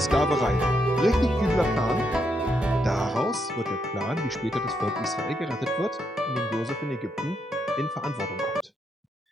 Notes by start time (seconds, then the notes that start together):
Already playing: D3 C#4 F#4 A4 B4
0.10 E2 G2 E3 B3 G4
0.19 E3 B3 G4
0.28 A4
0.36 E3 B3 G4 A4
0.43 B1 G2 E3 B3 G4
0.49 A4
0.59 B1 G2 E3 B3 G4
0.69 E3 B3 G4
0.87 E3 B3 G4
0.94 G2 E3 B3 G4 B4
1.11 D2 A2 D3 A3 F#4 B4
1.20 D3 A3 F#4
1.28 B4
1.37 D3 A3 F#4
1.42 A2 D3 A4
1.47 A1 A3 F#4 A4
1.59 A1 A2 D3 A3 F#4
1.65 F#4
1.71 D3 A3 F#4
1.76 F#4
1.83 F#4
1.88 D3 A3 F#4
1.94 A2 D3 A3 F#4
1.99 F#4
2.12 E2 G2 G3 B3 E4
2.21 G3 B3 E4
2.39 G3 B3 E4
2.45 B1 G2 G3 B3 E4
2.62 B1 G2 G3 B3 E4
2.71 G3 B3 E4
2.90 G3 B3 E4
2.97 G2 G3 B3 E4
3.16 G4
3.34 B4
3.50 A4
3.66 G4
3.84 A4
4.01 B4
4.17 A4
4.35 A4
4.52 G4
4.67 F#4
4.80 G4
4.88 F#4
4.96 E4
5.04 F#4
5.18 A4
5.50 B4
5.66 C#5
5.99 A4
6.17 D5
6.36 C#5
6.52 B4
6.69 A4
7.18 B4
7.52 C#5
7.68 D5
8.04 B4
8.20 A4
8.39 C#5
8.55 D5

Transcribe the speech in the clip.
Sklaverei. Richtig übler Plan. Daraus wird der Plan, wie später das Volk Israel gerettet wird, indem Josef in Ägypten in Verantwortung kommt.